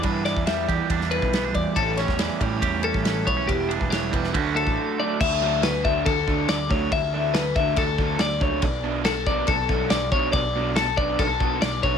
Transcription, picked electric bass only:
\new Staff \with { instrumentName = "Picked electric bass" } { \clef bass \time 4/4 \key d \major \tempo 4 = 140 g,8. e,8. e,16 r16 e,8. b,,8. e,16 r16 | a,,8. e,8 r16 a,8 e,8. a,,8. b,,8 | e,,8. e,,8. e,,8 d,8. a,,16 r4 | d,2 d,4 d,8 d,8 |
d,2 d,4 d,8 cis,8 | b,,2 b,,4 b,,8 b,,8 | b,,2 b,,4 b,,8 b,,8 | }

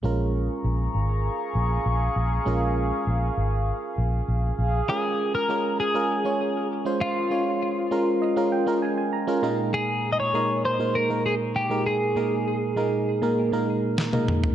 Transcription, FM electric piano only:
\new Staff \with { instrumentName = "FM electric piano" } { \time 4/4 \key bes \minor \tempo 4 = 99 << { r1 | r1 | r1 | r4. ees''16 f''16 g''8 aes''16 aes''16 bes''8 bes''8 |
r1 | r1 | } \\ { <aes des' f' bes'>1 | <aes des' f' bes'>2.~ <aes des' f' bes'>8 r8 | <aes des' f' bes'>8. r16 <aes des' f' bes'>8 r16 <aes des' f' bes'>16 r16 <aes des' f' des''>8. r16 <aes des' f' c''>8 r16 | <aes des' f' des''>8. r16 <aes des' f' bes'>8 r16 <aes des' f' bes'>16 r16 <aes des' f' bes'>8. r16 <aes des' f' bes'>16 <bes, aes bes ees' bes'>8~ |
<bes, aes bes ees' bes'>8. r16 <bes, aes bes ees' bes'>8 r16 <bes, aes bes ees' bes'>16 r16 <bes, aes bes ees' bes'>8. r16 <bes, aes bes ees' bes'>8 r16 | <bes, aes bes ees' bes'>8. r16 <bes, aes bes ees' bes'>8 r16 <bes, aes bes ees' bes'>16 r16 <bes, aes bes ees' bes'>8. r16 <bes, aes bes ees' bes'>8 r16 | } >> }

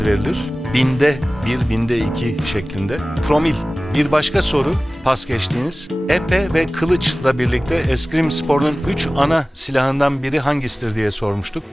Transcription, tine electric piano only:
\new Staff \with { instrumentName = "Tine electric piano" } { \time 4/4 \key e \major \tempo 4 = 77 <dis b cis' a'>2~ <dis b cis' a'>8 <dis b cis' a'>4. | <fis cis' e' a'>2.~ <fis cis' e' a'>8 <fis cis' e' a'>8 | <e b dis' gis'>2~ <e b dis' gis'>8 <e b dis' gis'>4. | }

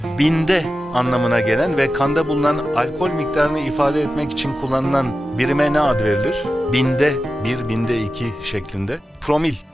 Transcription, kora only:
<<
  \new Staff \with { instrumentName = "Kora" } { \time 12/8 \key f \minor \tempo 4. = 100 r8 g'4. r4. aes'4. r4 | r8 f'4. r4. g'4. r4 | r8 g'4. r4. aes'4. r4 | r8 f'4. r4. g'4. r4 | }
  \new Staff \with { instrumentName = "Kora" } { \time 12/8 \key f \minor f4 r8 f4 f'4 r8 c'4 f'4 | ees4 r8 ees4 ees'4 r8 bes4 ees'4 | f4 r8 f4 f'4 r8 c'4 f'4 | ees4 r8 ees4 ees'4 r8 bes4 ees'4 | }
>>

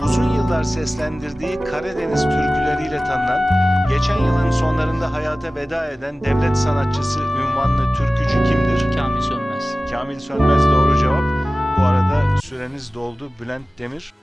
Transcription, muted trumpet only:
\new Staff \with { instrumentName = "Muted trumpet" } { \time 6/8 \key d \major \tempo 4. = 58 a'4 r2 | fis''4 fis''4. d''8 | c''2 r4 | a'4 d''4. cis''8~ |
cis''4 d''8 cis''4 r8 | d''4 b'8 a'4 b'8 | }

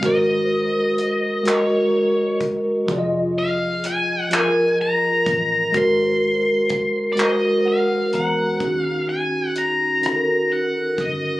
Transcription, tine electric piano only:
\new Staff \with { instrumentName = "Tine electric piano" } { \time 6/8 \key aes \mixolydian \tempo 4. = 42 << { r2. | r2. | r2 ges''8 bes''8 | r2. | } \\ { <aes ges' bes' c''>4. <aes ges' bes' ees''>4. | <f f' aes' d'' ees''>4. <f f' aes' bes'>4. | <aes ges' bes' c''>4. <aes ges' bes' c''>4. | <ees des' ees' ges' aes'>4. <ees des' ees' ges' a' bes'>4. | } >> }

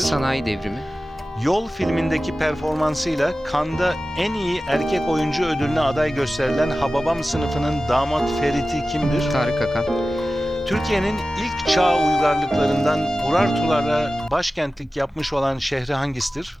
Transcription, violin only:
\new Staff \with { instrumentName = "Violin" } { \time 4/4 \key ees \major \tempo 4 = 69 g'2 aes'4 c''4 | bes'4 g''4 f''8 ees''4. | f''2 d''4 c''4 | bes'4 g''4 f''2 | }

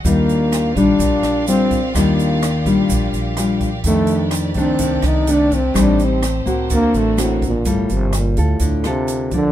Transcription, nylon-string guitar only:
\new Staff \with { instrumentName = "Nylon-string guitar" } { \time 4/4 \key g \minor \tempo 4 = 126 << { <g d' f'>4. <g d' f'>4. <g d' f'>8 r8 | <g d' f'>4 r8 <g d' f'>4. <g d' f'>8 r8 | <ees a d'>4. <ees a d'>4. <ees a d'>8 r8 | <g c' ees'>4 r8 <bes c' fis'>4. <bes c' fis'>8 r8 |
<bes f' a'>4 r8 <f' a'>4 <bes f' a'>4 <f bes d'>8 | } \\ { ees2 bes,2 | ees2 bes,2 | f,2 c2 | a,2 d2 |
g2 d2 | } >> }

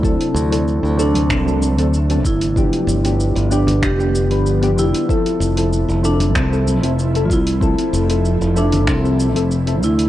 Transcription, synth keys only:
\new Staff \with { instrumentName = "Synth keys" } { \time 4/4 \key f \lydian \tempo 4 = 95 <fis c' d' a'>8. <fis c' d' a'>8. <fis c' d' a'>8. <fis c' d' a'>8 <fis c' d' a'>16 r16 <fis c' d' a'>16 r8 | <f b d' g'>8. <f b d' g'>8. <f b d' g'>8. <f b d' g'>8 <f b d' b'>8 <f b d' g'>16 <f b d' g'>8 | <f c' e' a'>8. <f c' e' a'>8. <f c' e' a'>8. <f c' e' a'>8 <f c' e' a'>16 r16 <f c' e' a'>16 r8 | <f c' e' a'>8. <f c' e' a'>8. <f c' e' a'>8. <f c' e' a'>8 <f c' e' a'>16 r16 <f c' e' a'>16 r8 | }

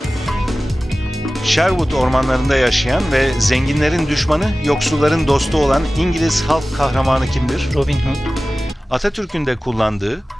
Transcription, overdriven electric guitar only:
\new Staff \with { instrumentName = "Overdriven electric guitar" } { \time 4/4 \key gis \minor \tempo 4 = 137 gis16 fis16 gis16 b16 r4 dis'4 b8. dis'16 | r16 fis4 fis'8. b16 fis16 gis'4 gis'16 fis'16 | gis16 fis16 gis16 b16 r4 dis'4 b8. dis'16 | r16 fis4 fis'8. b16 fis16 gis16 r8. b16 fis16 |
cis'16 b16 cis'16 e'16 r4 gis'4 e'8. gis'16 | }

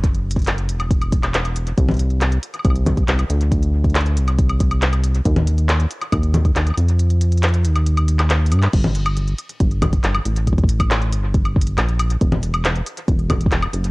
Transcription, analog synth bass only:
\new Staff \with { instrumentName = "Analog synth bass" } { \clef bass \time 4/4 \key g \minor \tempo 4 = 138 fis,,4. e,,2~ e,,8 | c,4. r8 c,4 c,8 d,8~ | d,4. c,2~ c,8 | ees,4. r8 ees,4 ees,8 f,8~ |
f,4. ees,2 g,8 | g,,4. r8 g,,4 g,,8 a,,8~ | a,,4. g,,4. bes,,4 | e,,4. r8 e,,4 e,,8 fis,,8 | }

